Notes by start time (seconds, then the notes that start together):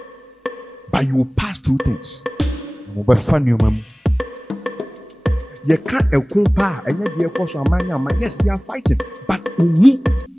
0.46 cross-stick
1.80 cross-stick
2.26 cross-stick
2.40 kick, snare
3.60 kick, crash, shaker
3.76 shaker
3.90 closed hi-hat, shaker
4.06 kick, shaker
4.20 cross-stick, shaker
4.36 shaker
4.50 closed hi-hat, low bongo, shaker
4.66 cross-stick, shaker
4.80 high bongo, shaker
4.96 shaker
5.10 closed hi-hat, shaker
5.26 kick, cross-stick, shaker
5.40 shaker
5.56 shaker
5.70 closed hi-hat, high bongo, low bongo, shaker
5.86 high bongo, shaker
6.00 kick, shaker
6.15 shaker
6.30 closed hi-hat, shaker
6.46 kick, shaker
6.60 cross-stick, shaker
6.76 shaker
6.90 closed hi-hat, low bongo, shaker
7.06 cross-stick, shaker
7.20 high bongo, shaker
7.35 cross-stick, shaker
7.50 closed hi-hat, shaker
7.66 kick, shaker
7.80 cross-stick, shaker
7.96 shaker
8.10 kick, cross-stick, closed hi-hat, high bongo, low bongo, shaker
8.26 high bongo, shaker
8.40 kick, shaker
8.55 shaker
8.70 closed hi-hat, shaker
8.86 kick, shaker
9.00 cross-stick, shaker
9.16 shaker
9.30 closed hi-hat, low bongo, shaker
9.46 cross-stick, shaker
9.60 high bongo, shaker
9.76 shaker
9.90 closed hi-hat, shaker
10.06 kick, cross-stick, shaker
10.20 shaker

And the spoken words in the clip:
But you will pass through things yɛka ɛko pa a ɛnyɛ deɛ ɛkɔ so aman ne aman yes they are fighting but umu